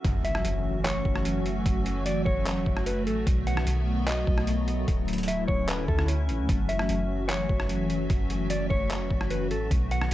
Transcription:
0.04 0.43 F#1 loud
0.04 3.23 E3 medium
0.04 3.23 F#3 medium
0.04 9.67 A3 medium
0.04 3.24 A3 medium
0.04 3.23 C#4 medium
0.04 3.23 F#4 medium
0.04 3.24 F#4 medium
0.04 3.24 E5 medium
0.04 kick loud
0.04 closed hi-hat medium
0.04 impact medium
0.25 0.81 E5 medium
0.25 closed hi-hat medium
0.35 cross-stick loud
0.45 1.03 F#1 loud
0.45 closed hi-hat medium
0.84 1.61 C#5 medium
0.84 clap loud
0.84 closed hi-hat medium
1.05 1.63 F#1 loud
1.05 kick loud
1.15 cross-stick medium
1.25 closed hi-hat medium
1.46 closed hi-hat medium
1.66 2.24 F#1 loud
1.66 kick loud
1.66 closed hi-hat medium
1.86 closed hi-hat medium
2.06 2.25 D5 medium
2.06 closed hi-hat medium
2.25 2.58 F#1 loud
2.25 2.83 C#5 medium
2.25 kick medium
2.46 clap loud
2.46 closed hi-hat medium
2.56 2.66 E1 loud
2.66 3.08 F#1 loud
2.66 kick loud
2.77 cross-stick medium
2.86 3.06 B4 medium
2.86 closed hi-hat medium
3.07 3.26 A1 loud
3.07 3.26 A4 medium
3.07 closed hi-hat medium
3.27 3.65 B1 loud
3.27 4.86 D#3 medium
3.27 6.46 F#3 medium
3.27 4.86 B3 medium
3.27 4.86 F#4 medium
3.27 4.86 A4 medium
3.27 4.86 D#5 medium
3.27 kick loud
3.27 closed hi-hat medium
3.47 4.04 F#5 medium
3.47 closed hi-hat medium
3.57 cross-stick loud
3.67 4.25 B1 loud
3.67 closed hi-hat medium
4.07 4.84 D#5 medium
4.07 clap loud
4.07 closed hi-hat medium
4.27 4.85 B1 loud
4.27 kick loud
4.38 cross-stick medium
4.47 closed hi-hat medium
4.68 closed hi-hat medium
4.88 5.46 D1 loud
4.88 6.47 D3 medium
4.88 9.67 C#4 medium
4.88 6.47 C#4 medium
4.88 6.47 E4 medium
4.88 9.67 F#4 medium
4.88 6.47 E5 medium
4.88 kick loud
4.88 closed hi-hat medium
5.08 closed hi-hat medium
5.13 closed hi-hat medium
5.18 closed hi-hat medium
5.23 closed hi-hat medium
5.28 5.47 E5 medium
5.28 closed hi-hat medium
5.48 5.87 D1 loud
5.48 5.67 C#5 medium
5.48 kick medium
5.68 5.87 B4 medium
5.68 clap loud
5.68 closed hi-hat medium
5.88 6.30 D2 loud
5.88 6.07 A4 medium
5.88 kick loud
5.99 cross-stick medium
6.08 closed hi-hat medium
6.29 6.40 A1 loud
6.29 closed hi-hat medium
6.39 6.48 D2 loud
6.49 6.88 F#1 loud
6.49 9.68 E3 medium
6.49 9.68 F#3 medium
6.49 9.68 A3 medium
6.49 10.14 F#4 medium
6.49 9.68 E5 loud
6.49 kick loud
6.49 closed hi-hat medium
6.69 7.26 E5 medium
6.69 closed hi-hat medium
6.79 cross-stick loud
6.89 7.47 F#1 loud
6.89 closed hi-hat medium
7.28 8.05 C#5 medium
7.28 clap loud
7.28 closed hi-hat medium
7.49 8.07 F#1 loud
7.49 kick loud
7.60 cross-stick medium
7.69 closed hi-hat medium
7.90 closed hi-hat medium
8.10 8.68 F#1 loud
8.10 kick loud
8.10 closed hi-hat medium
8.30 closed hi-hat medium
8.50 8.69 D5 medium
8.50 closed hi-hat medium
8.70 9.02 F#1 loud
8.70 9.27 C#5 medium
8.70 kick medium
8.90 clap loud
8.90 closed hi-hat medium
9.01 9.10 E1 loud
9.11 9.52 F#1 loud
9.11 kick loud
9.21 cross-stick medium
9.30 9.50 B4 medium
9.30 closed hi-hat medium
9.51 9.70 A1 loud
9.51 9.70 A4 medium
9.51 closed hi-hat medium
9.71 10.10 B1 loud
9.71 10.14 D#3 medium
9.71 10.14 F#3 medium
9.71 10.14 A3 medium
9.71 10.14 B3 medium
9.71 10.14 A4 medium
9.71 10.14 D#5 medium
9.71 kick loud
9.71 closed hi-hat medium
9.91 10.14 F#5 medium
9.91 closed hi-hat medium
10.01 cross-stick loud

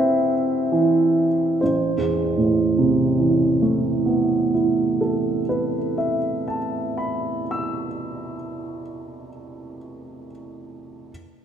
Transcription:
0.00 1.55 A1 soft
0.00 1.26 C4 soft
0.00 0.33 E4 soft
0.00 1.62 B4 soft
0.00 1.63 E5 soft
0.72 1.60 E3 soft
1.61 5.42 A1 soft
1.61 5.40 C5 soft
1.98 5.77 E2 soft
2.38 6.17 A2 soft
2.78 6.58 C3 soft
3.19 6.98 E3 soft
3.62 7.41 A3 soft
4.06 7.85 B3 soft
4.54 8.34 E4 soft
5.01 8.80 A4 soft
5.49 9.28 B4 soft
5.98 9.77 E5 soft
6.48 10.27 A5 soft
6.97 10.31 B5 soft
7.51 10.31 E6 soft

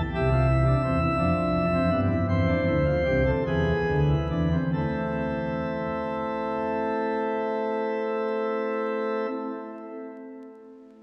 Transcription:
0.14 0.75 C2 medium
0.14 0.74 C3 medium
0.14 0.29 G4 medium
0.14 2.00 E5 medium
0.31 0.46 F4 medium
0.48 0.64 E4 medium
0.66 0.81 D4 medium
0.83 1.06 E2 medium
0.83 1.06 E3 medium
0.83 0.99 C4 medium
1.00 1.16 E4 medium
1.18 1.81 F2 medium
1.18 1.81 F3 medium
1.18 1.65 D4 medium
1.73 1.89 C4 medium
1.91 2.14 G2 medium
1.91 2.14 G3 medium
1.91 2.07 B3 medium
2.10 2.26 E4 medium
2.28 2.53 E2 medium
2.28 2.52 E3 medium
2.28 2.45 C4 medium
2.28 3.30 C5 medium
2.48 2.64 D4 medium
2.67 2.91 D2 medium
2.67 2.91 D3 medium
2.67 2.84 E4 medium
2.86 3.03 F4 medium
3.05 3.31 C2 medium
3.05 3.31 C3 medium
3.05 3.23 G4 medium
3.26 3.43 A4 medium
3.47 3.72 E2 medium
3.47 3.72 E3 medium
3.47 4.00 G#4 medium
3.47 4.55 B4 medium
3.88 4.14 D2 medium
3.88 4.14 D3 medium
4.09 4.27 E4 medium
4.30 4.57 E2 medium
4.30 4.57 E3 medium
4.30 4.48 D4 medium
4.51 4.70 C4 medium
4.74 9.26 A3 medium
4.74 9.26 C4 medium
4.74 9.29 E4 soft
4.74 9.26 A4 medium

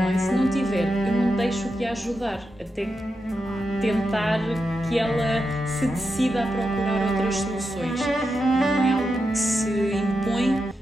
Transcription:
0.00 0.26 F#3 medium
0.28 2.24 G3 medium
2.78 3.21 A3 medium
3.23 3.31 A3 soft
3.32 4.19 G3 medium
4.20 5.06 E3 medium
5.05 6.00 D3 medium
5.99 7.81 G3 medium
7.81 8.01 B3 medium
8.01 8.21 D4 medium
8.22 8.41 B3 medium
8.40 8.59 C4 medium
8.61 8.79 D4 medium
8.78 8.96 C4 medium
8.99 9.16 B3 medium
9.15 9.91 A3 medium
9.93 10.71 G3 medium

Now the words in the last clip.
não é? Se não tiver, eu não deixo de a ajudar até tentar que ela se decida a procurar outras soluções. Não é algo que se impõe,